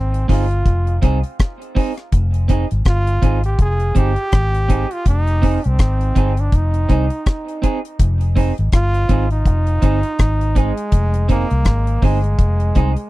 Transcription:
Already playing: fingered electric bass G#1, trombone C4
0.14 closed hi-hat
0.28 fingered electric bass G1, clean electric guitar C4 D#4 G#4, trombone F4, kick, open hi-hat
0.51 closed hi-hat
0.66 fingered electric bass F1, kick, closed hi-hat
0.87 closed hi-hat
1.02 fingered electric bass C2, clean electric guitar C4 D#4 G#4, kick, closed hi-hat
1.23 closed hi-hat
1.39 kick, cross-stick, closed hi-hat
1.62 closed hi-hat
1.75 clean electric guitar C4 D#4 G#4, kick, open hi-hat
1.98 cross-stick, closed hi-hat
2.12 fingered electric bass F1, kick, closed hi-hat
2.34 closed hi-hat
2.48 clean electric guitar C4 D#4 G#4, kick, closed hi-hat
2.71 fingered electric bass G#1, closed hi-hat
2.85 fingered electric bass G1, trombone F4, kick, cross-stick, closed hi-hat
3.07 closed hi-hat
3.22 fingered electric bass G#1, clean electric guitar C4 D#4 G#4, kick, closed hi-hat
3.43 trombone G4, closed hi-hat
3.59 fingered electric bass F1, trombone G#4, kick, closed hi-hat
3.80 closed hi-hat
3.95 fingered electric bass G1, clean electric guitar C4 D#4 G#4, trombone G4, kick, closed hi-hat
4.16 closed hi-hat
4.32 fingered electric bass G#1, kick, cross-stick, closed hi-hat
4.55 closed hi-hat
4.68 clean electric guitar C4 D#4 G#4, kick, closed hi-hat
4.91 trombone F4, closed hi-hat
5.06 fingered electric bass F1, trombone D#4, kick, closed hi-hat
5.27 closed hi-hat
5.42 clean electric guitar C4 D#4 G#4, kick, open hi-hat
5.64 fingered electric bass C2, trombone C4, closed hi-hat
5.79 fingered electric bass G#1, kick, cross-stick, closed hi-hat
6.01 closed hi-hat
6.15 fingered electric bass G1, clean electric guitar C4 D#4 G#4, kick, closed hi-hat
6.37 trombone D4, closed hi-hat
6.52 fingered electric bass F1, trombone D#4, kick, closed hi-hat
6.74 closed hi-hat
6.89 fingered electric bass C2, clean electric guitar C4 D#4 G#4, kick, closed hi-hat
7.10 closed hi-hat
7.26 kick, cross-stick, closed hi-hat
7.48 closed hi-hat
7.62 clean electric guitar C4 D#4 G#4, kick, closed hi-hat
7.85 closed hi-hat
7.99 fingered electric bass F1, kick, closed hi-hat
8.21 closed hi-hat
8.36 clean electric guitar C4 D#4 G#4, kick, open hi-hat
8.58 fingered electric bass G#1, closed hi-hat
8.72 fingered electric bass G1, trombone F4, kick, cross-stick, closed hi-hat
8.94 closed hi-hat
9.09 fingered electric bass G#1, clean electric guitar C4 D#4 G#4, kick, closed hi-hat
9.31 trombone D#4, closed hi-hat
9.46 fingered electric bass F1, kick, closed hi-hat
9.67 closed hi-hat
9.82 fingered electric bass G1, clean electric guitar C4 D#4 G#4, kick, closed hi-hat
10.03 closed hi-hat
10.19 fingered electric bass G#1, kick, cross-stick, closed hi-hat
10.41 closed hi-hat
10.55 trombone G#3, clean electric guitar C4 D#4 G#4, kick, closed hi-hat
10.77 closed hi-hat
10.92 fingered electric bass F1, kick, closed hi-hat
11.14 closed hi-hat
11.29 trombone A#3, clean electric guitar C4 D#4 G#4, kick, closed hi-hat
11.50 fingered electric bass C2, closed hi-hat
11.65 fingered electric bass G#1, kick, cross-stick, closed hi-hat
11.87 closed hi-hat
12.02 fingered electric bass G1, trombone G#3, clean electric guitar C4 D#4 G#4, kick, open hi-hat
12.24 closed hi-hat
12.39 fingered electric bass F1, kick, closed hi-hat
12.60 closed hi-hat
12.75 fingered electric bass C2, clean electric guitar C4 D#4 G#4, kick, closed hi-hat
12.96 closed hi-hat

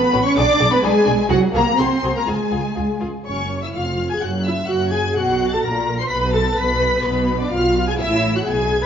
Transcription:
Already playing: cello section B3, viola section B4, violin section B5
0.13 double bass section A1, violin section C#4 F#4
0.24 cello section C#4, viola section C#5, violin section C#6
0.37 double bass section B1, cello section D4, violin section D4 G#4 D6, viola section D5
0.60 double bass section B1, violin section D4 G#4
0.71 cello section B3, viola section B4, violin section B5
0.83 double bass section B1, cello section G#3, violin section D4 G#4 G#5, viola section G#4
1.06 double bass section B1, violin section D4 G#4
1.29 double bass section C2, cello section F#3, violin section F#4 G#4 F#5, viola section F#4
1.53 double bass section C2, cello section A#3, violin section F#4 G#4 A#5, viola section A#4
1.78 double bass section C2, cello section C4, violin section F#4 G#4 C6, viola section C5
2.03 double bass section C2, violin section F#4 G#4
2.16 cello section A#3, viola section A#4, violin section A#5
2.27 double bass section C#2, cello section G#3, violin section F4 G#4 G#5, viola section G#4
2.51 double bass section C#2, violin section F4 G#4
2.76 double bass section C#2, violin section F4 G#4
3.00 double bass section C#2, violin section F4 G#4
3.25 double bass section F#1, cello section F#2, viola section C#4, violin section C#5 C#6
3.62 viola section E4, violin section E5 E6
3.73 double bass section F1, cello section F2, viola section F4, violin section F5 F6
4.09 viola section G#4, violin section G#5 G#6
4.20 double bass section F#1, cello section F#2, viola section F#4, violin section F#5 F#6
4.44 viola section E4, violin section E5 E6
4.68 double bass section F#1, cello section F#2, viola section F#4, violin section F#5 F#6
4.92 viola section G#4, violin section G#5 G#6
5.16 double bass section B1, cello section B2, viola section F#4, violin section F#5 F#6
5.52 viola section A4, violin section A5 A6
5.63 double bass section A#1, cello section A#2, viola section A#4, violin section A#5 A#6
5.99 viola section C5, violin section C6 C7
6.09 double bass section B1, cello section B2, viola section B4, violin section B5 B6
6.33 viola section A4, violin section A5 A6
6.57 double bass section B1, cello section B2, viola section B4, violin section B5 B6
7.04 double bass section B1, cello section B2, viola section B3, violin section B4 B5
7.40 viola section D4, violin section D5 D6
7.51 double bass section B1, cello section B2, viola section F4, violin section F5 F6
7.87 viola section G#4, violin section G#5 G#6
8.00 double bass section A1, cello section A2, viola section E4, violin section E5 E6
8.35 viola section F#4, violin section F#5 F#6
8.46 double bass section B1, cello section B2, viola section G#4, violin section G#5 G#6

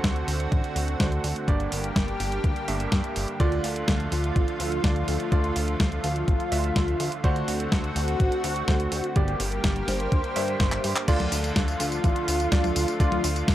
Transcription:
Already playing: electric grand piano D3 A3 D4 F#4 C5, analog synth pad D3 A3 C4 F#4
0.04 analog synth bass D2, kick, snare, closed hi-hat
0.16 closed hi-hat
0.28 analog synth bass D2, open hi-hat
0.40 closed hi-hat
0.52 analog synth bass A1, kick, closed hi-hat
0.64 closed hi-hat
0.76 analog synth bass D2, open hi-hat
0.88 closed hi-hat
1.00 analog synth bass D2, electric grand piano D3 A3 D4 F#4 C5, kick, snare, closed hi-hat
1.12 closed hi-hat
1.24 analog synth bass D2, open hi-hat
1.36 closed hi-hat
1.48 analog synth bass G1, electric grand piano G2 A#3 D4 G4 D5, analog synth pad G3 A#3 G4, kick, closed hi-hat
1.60 closed hi-hat
1.72 analog synth bass G1, open hi-hat
1.84 closed hi-hat
1.96 analog synth bass G1, kick, snare, closed hi-hat
2.08 closed hi-hat
2.20 analog synth bass G1, open hi-hat
2.32 closed hi-hat
2.44 analog synth bass D2, kick, closed hi-hat
2.56 closed hi-hat
2.68 analog synth bass G1, electric grand piano G2 A#3 D4 G4 E5, open hi-hat
2.80 closed hi-hat
2.92 analog synth bass G2, kick, snare, closed hi-hat
3.04 closed hi-hat
3.16 analog synth bass G1, open hi-hat
3.28 closed hi-hat
3.40 analog synth bass D2, electric grand piano D3 A3 D4 F4 D5, analog synth pad F3 A3 F4, analog synth lead F4, kick, closed hi-hat
3.52 closed hi-hat
3.64 analog synth bass D2, open hi-hat
3.76 closed hi-hat
3.88 analog synth bass D2, kick, snare, closed hi-hat
4.00 closed hi-hat
4.12 analog synth bass D2, analog synth lead F4, open hi-hat
4.24 closed hi-hat
4.36 analog synth bass A1, kick, closed hi-hat
4.48 closed hi-hat
4.60 analog synth bass D2, open hi-hat
4.72 closed hi-hat
4.84 analog synth bass D2, electric grand piano D3 A3 D4 F4 D5, kick, snare, closed hi-hat
4.96 closed hi-hat
5.08 analog synth bass D2, open hi-hat
5.20 closed hi-hat
5.32 analog synth bass D2, electric grand piano D3 A3 D4 F4 D5, analog synth lead F4, kick, closed hi-hat
5.44 closed hi-hat
5.56 analog synth bass D2, open hi-hat
5.68 closed hi-hat
5.80 analog synth bass D2, kick, snare, closed hi-hat
5.92 closed hi-hat
6.04 analog synth bass D2, analog synth lead F4, open hi-hat
6.16 closed hi-hat
6.28 analog synth bass A1, kick, closed hi-hat
6.40 closed hi-hat
6.52 analog synth bass D2, electric grand piano D3 A3 D4 F4 E5, open hi-hat
6.64 closed hi-hat
6.76 analog synth bass D2, kick, snare, closed hi-hat
6.88 closed hi-hat
7.00 analog synth bass D2, open hi-hat
7.12 closed hi-hat
7.24 analog synth bass D2, electric grand piano D3 A3 D4 F#4 C5, analog synth pad A3 C4 F#4, analog synth lead F#4, kick, closed hi-hat
7.36 closed hi-hat
7.48 analog synth bass D2, open hi-hat
7.60 closed hi-hat
7.72 analog synth bass D2, kick, snare, closed hi-hat
7.84 closed hi-hat
7.96 analog synth bass D2, analog synth lead F#4, open hi-hat
8.08 closed hi-hat
8.20 analog synth bass A1, kick, closed hi-hat
8.32 closed hi-hat
8.44 analog synth bass D2, open hi-hat
8.56 closed hi-hat
8.68 analog synth bass D2, electric grand piano D3 A3 D4 F#4 C5, kick, snare, closed hi-hat
8.80 closed hi-hat
8.92 analog synth bass D2, open hi-hat
9.04 closed hi-hat
9.16 analog synth bass G1, electric grand piano G2 A#3 D4 G4 D5, analog synth pad G3 A#3 G4, analog synth lead G4, kick, closed hi-hat
9.28 closed hi-hat
9.40 analog synth bass G1, open hi-hat
9.52 closed hi-hat
9.64 analog synth bass G1, kick, snare, closed hi-hat
9.76 closed hi-hat
9.88 analog synth bass G1, analog synth lead C5, snare, open hi-hat
10.00 closed hi-hat
10.12 analog synth bass D2, kick, closed hi-hat
10.24 closed hi-hat
10.36 electric grand piano G2 A#3 D4 G4 E5, analog synth bass G2, open hi-hat
10.48 closed hi-hat
10.60 analog synth bass G1, kick, snare, closed hi-hat
10.72 clap, closed hi-hat
10.84 analog synth bass G2, open hi-hat
10.96 clap
11.08 analog synth bass D2, electric grand piano D3 A3 D4 F4 D5, analog synth pad D3 F3 A3 F4, analog synth lead F4, kick, closed hi-hat, crash, tambourine
11.20 closed hi-hat, high tom
11.32 analog synth bass D2, open hi-hat, tambourine
11.44 closed hi-hat, tambourine
11.56 analog synth bass D2, kick, snare, closed hi-hat, tambourine
11.68 closed hi-hat, tambourine
11.80 analog synth bass D2, analog synth lead F4, open hi-hat, tambourine
11.92 closed hi-hat, tambourine
12.04 analog synth bass A1, kick, closed hi-hat, tambourine
12.16 closed hi-hat
12.28 analog synth bass D2, open hi-hat, tambourine
12.40 closed hi-hat, tambourine
12.52 analog synth bass D2, electric grand piano D3 A3 D4 F4 D5, kick, snare, closed hi-hat, tambourine
12.64 closed hi-hat, high tom, tambourine
12.76 analog synth bass D2, open hi-hat, tambourine
12.88 closed hi-hat, tambourine
13.00 analog synth bass D2, electric grand piano D3 A3 D4 F4 D5, analog synth lead F4, kick, closed hi-hat, tambourine
13.12 closed hi-hat, high tom
13.24 analog synth bass D2, open hi-hat, tambourine
13.36 closed hi-hat, tambourine
13.48 analog synth bass D2, kick, snare, closed hi-hat, tambourine

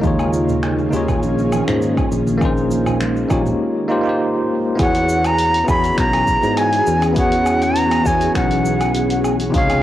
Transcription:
Already playing: ambient pad A#3
0.00 fretless electric bass D#2, ambient pad D#3 C#4 F4 G#4, tine electric piano A#3 D#4 F4, kick, muted conga, high conga, cabasa
0.05 tine electric piano G#4 C#5
0.19 cabasa, low woodblock
0.33 cabasa
0.49 muted conga, high conga, low conga, cabasa
0.63 finger snap, cabasa, low woodblock
0.79 muted conga, cabasa
0.89 fretless electric bass D#2, tine electric piano A#3 D#4 F4, high conga, cabasa
0.95 tine electric piano G#4 C#5
1.08 kick, low conga, cabasa, low woodblock
1.23 fretless electric bass A#1, muted conga, cabasa
1.39 cabasa
1.52 muted conga, high conga, cabasa, low woodblock
1.68 fretless electric bass G#2, finger snap, low conga, cabasa
1.82 cabasa
1.97 kick, muted conga, high conga, cabasa, low woodblock
2.12 fretless electric bass A#1, cabasa
2.27 muted conga, cabasa
2.37 ambient pad G#3, tine electric piano A#3 C#4 D#4, high conga, cabasa, low woodblock
2.42 ambient pad A#3, tine electric piano G#4 C5, kick
2.57 cabasa
2.71 muted conga, cabasa
2.86 high conga, low conga, cabasa, low woodblock
3.01 finger snap, muted conga, cabasa
3.16 cabasa
3.29 fretless electric bass A#1, tine electric piano A#3 D#4 F4 G4 C#5, kick, high conga, cabasa, low woodblock
3.46 muted conga, low conga, cabasa
3.88 tine electric piano A#3 D#4 F4 G4 C5
4.01 tine electric piano A#3 D#4 F4
4.07 tine electric piano G4 C5
4.75 fretless electric bass E2, ambient pad E3 B3 C#4 F#4 G#4, tine electric piano B3 E4 F#4, kick, open hi-hat, cabasa, low woodblock
4.81 tine electric piano G#4 C#5, flute F#5
4.95 open hi-hat, cabasa
5.09 cabasa
5.24 flute A#5, open hi-hat, cabasa, low woodblock
5.38 open hi-hat, cabasa
5.54 open hi-hat, cabasa
5.64 tine electric piano B3 E4 F#4, low woodblock
5.68 fretless electric bass E2, tine electric piano G#4 C#5, flute B5, kick, cabasa
5.84 open hi-hat, cabasa
5.98 fretless electric bass B1, flute A#5, finger snap, kick, open hi-hat, cabasa
6.13 open hi-hat, cabasa, low woodblock
6.27 kick, cabasa
6.43 fretless electric bass G#2, cabasa
6.57 flute G#5, open hi-hat, cabasa, low woodblock
6.73 open hi-hat, cabasa
6.87 fretless electric bass E2, cabasa
7.02 open hi-hat, cabasa, low woodblock
7.13 tine electric piano B3 E4 F#4, open hi-hat, cabasa
7.17 tine electric piano G#4 C#5, flute F#5, kick
7.32 open hi-hat, cabasa
7.46 cabasa, low woodblock
7.62 flute A#5, open hi-hat, cabasa
7.76 open hi-hat, cabasa
7.92 open hi-hat, cabasa, low woodblock
8.02 tine electric piano B3 E4 F#4
8.06 fretless electric bass E2, tine electric piano G#4 C#5, flute G#5, kick, cabasa
8.21 open hi-hat, cabasa
8.35 fretless electric bass B1, flute F#5, finger snap, kick, open hi-hat, cabasa, low woodblock
8.51 open hi-hat, cabasa
8.65 cabasa
8.81 open hi-hat, cabasa, low woodblock
8.95 open hi-hat, cabasa
9.10 open hi-hat, cabasa
9.24 cabasa, low woodblock
9.40 open hi-hat, cabasa
9.50 tine electric piano C3 D#4 F4, ambient pad C3 G#3 D#4, kick
9.54 fretless electric bass C#2, ambient pad F4, tine electric piano G#4 C#5, flute F5, open hi-hat, cabasa
9.70 open hi-hat, cabasa, low woodblock

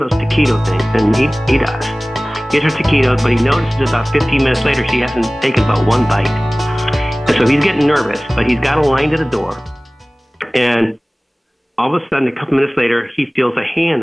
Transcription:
0.11 fingered electric bass A1, accordion E3, five-string banjo E3 E4, glockenspiel A5, kick, closed hi-hat, shaker
0.28 accordion C#4, closed hi-hat
0.45 five-string banjo A3, glockenspiel E6, shaker
0.65 shaker
0.71 accordion A4
0.80 five-string banjo A3, glockenspiel A5, cross-stick, closed hi-hat, shaker
0.99 closed hi-hat
1.14 five-string banjo E4, glockenspiel G5, shaker
1.32 closed hi-hat, shaker
1.45 five-string banjo E3, accordion E5, glockenspiel A5, kick, closed hi-hat, shaker
1.67 closed hi-hat
1.82 five-string banjo A3, glockenspiel A5, shaker
2.01 closed hi-hat, shaker
2.16 five-string banjo A3, glockenspiel E6, cross-stick, closed hi-hat, shaker
2.35 closed hi-hat
2.50 five-string banjo C#4, glockenspiel A5, shaker
2.69 closed hi-hat, shaker
2.84 fingered electric bass A1, five-string banjo E3 E4, glockenspiel G5, kick, closed hi-hat, shaker
3.03 closed hi-hat
3.18 five-string banjo A3, glockenspiel A5, shaker
3.37 cross-stick, shaker
3.52 five-string banjo A3, glockenspiel A5, cross-stick, closed hi-hat, shaker
3.71 closed hi-hat
3.86 five-string banjo E4, glockenspiel E6, shaker
4.05 closed hi-hat, shaker
4.20 fingered electric bass B1, five-string banjo E3, glockenspiel A5, kick, closed hi-hat, shaker
4.39 closed hi-hat
4.55 five-string banjo A3, glockenspiel G5, shaker
4.74 closed hi-hat, shaker
4.88 five-string banjo A3, glockenspiel A5, cross-stick, closed hi-hat, shaker
5.08 closed hi-hat
5.22 five-string banjo C#4, glockenspiel A5, shaker
5.42 closed hi-hat, shaker
5.56 fingered electric bass A1, five-string banjo D3 F#4, accordion F#3, glockenspiel E6, kick, closed hi-hat, shaker
5.76 closed hi-hat
5.91 five-string banjo A3, glockenspiel A5, shaker
6.10 accordion D4, shaker
6.25 five-string banjo A3, glockenspiel F#6, cross-stick, closed hi-hat, shaker
6.52 closed hi-hat
6.59 five-string banjo F#4, glockenspiel A5, shaker
6.78 closed hi-hat, shaker
6.93 five-string banjo D3, glockenspiel A5, kick, closed hi-hat, shaker
7.12 closed hi-hat
7.26 five-string banjo A3, glockenspiel E6, shaker
7.46 closed hi-hat, shaker
7.61 five-string banjo A3, glockenspiel A5, cross-stick, closed hi-hat, shaker
7.81 closed hi-hat
7.96 five-string banjo E4, glockenspiel F#6, shaker
8.15 closed hi-hat, shaker
8.29 fingered electric bass B1, five-string banjo D3 F#4, glockenspiel A5, kick, closed hi-hat, shaker
8.49 closed hi-hat
8.64 five-string banjo B3, glockenspiel A5, shaker
8.71 accordion B4
8.83 cross-stick, closed hi-hat, shaker
8.98 five-string banjo B3, glockenspiel E6, cross-stick, closed hi-hat, shaker
9.17 closed hi-hat
9.32 five-string banjo F#4, glockenspiel A5, shaker
9.51 accordion D5, closed hi-hat, shaker
9.59 closed hi-hat
9.66 fingered electric bass C#2, glockenspiel F#6, kick, closed hi-hat, shaker
9.75 closed hi-hat
9.85 closed hi-hat
10.00 five-string banjo B3, glockenspiel A5, kick, shaker
10.19 closed hi-hat, shaker
10.23 shaker
10.27 shaker
10.31 fingered electric bass E2, glockenspiel A5, cross-stick, closed hi-hat, shaker
10.34 five-string banjo B3, shaker
10.39 shaker
10.44 shaker
10.49 shaker
10.53 closed hi-hat
10.68 fingered electric bass D2, five-string banjo D4, glockenspiel A5, shaker
10.88 closed hi-hat, shaker

